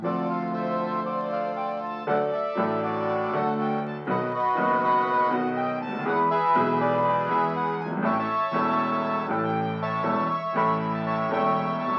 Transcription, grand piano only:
\new Staff \with { instrumentName = "Grand piano" } { \clef bass \time 4/4 \key d \minor \tempo 4 = 120 << { <d, d f c' d' a'>1 | \key d \major <d, d fis a d' a'>8 r8 <a,, a, fis a d' a'>4. <d, d fis a d' a'>4. | <b,, b, dis fis b fis'>8 r8 <fis,, fis, dis fis b fis'>4. <b,, b, dis fis b fis'>4. | <e, e gis b gis'>8 r8 <b,, b, e gis b gis'>4. <e, e gis b gis'>4. |
<a,, a, e a cis' a'>8 r8 <e,, e, e a cis' a'>4. <a,, a, e a cis' a'>4. | <e,, e, e a cis' a'>8 r8 <a,, a, e a cis' a'>4. <e,, e, e a cis' a'>4. | } \\ { r1 | r1 | r2. r8 r32 cis,32 d,32 dis,32 | r2. r8 r32 fis,,32 g,,32 gis,,32 |
r1 | r2. r8 r32 b,,32 c,32 r32 | } >> }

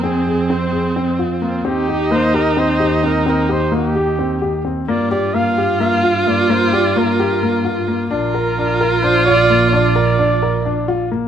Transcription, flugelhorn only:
\new Staff \with { instrumentName = "Flugelhorn" } { \time 7/8 \key c \minor \tempo 4 = 130 aes'4 c''4. r8 f'8 | g'4 c''8 bes'8 c''4 bes'8 | bes'8 c''8 g'2 r8 | d''8 d''8 f''4 f''4 d''8 |
c''8 d''8 bes'2 r8 | bes'2 c''8 d''4 | d''2. r8 | }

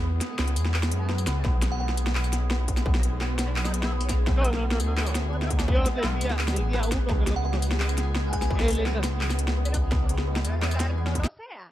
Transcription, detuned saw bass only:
\new Staff \with { instrumentName = "Detuned saw bass" } { \clef bass \time 4/4 \key b \dorian \tempo 4 = 170 e,8 r8 cis,8 e,4 fis,4 cis,8 | b,,2.~ b,,8 b,,8~ | b,,8. b,,2.~ b,,16~ | b,,4. d,2~ d,8~ |
d,8 r8 b,,8 d,4 a,,4~ a,,16 r16 | cis,2.~ cis,8 cis,8~ | cis,8. cis,2.~ cis,16~ | cis,4. e,2~ e,8 | }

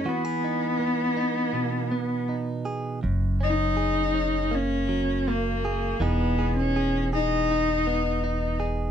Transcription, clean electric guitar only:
\new Staff \with { instrumentName = "Clean electric guitar" } { \time 4/4 \key fis \mixolydian \tempo 4 = 81 << { fis'16 gis'16 dis'4 dis'4. dis'8 gis'8 | r8 cis'8 gis'8 cis'8 ais4 ais8 gis'8 | <b dis' gis'>8 gis'8 gis'8 gis'8 dis'4 dis'8 gis'8 | } \\ { e4 b4 b,8 b4. | fis,2~ fis,8 fis4. | e2~ e8 b4. | } >> }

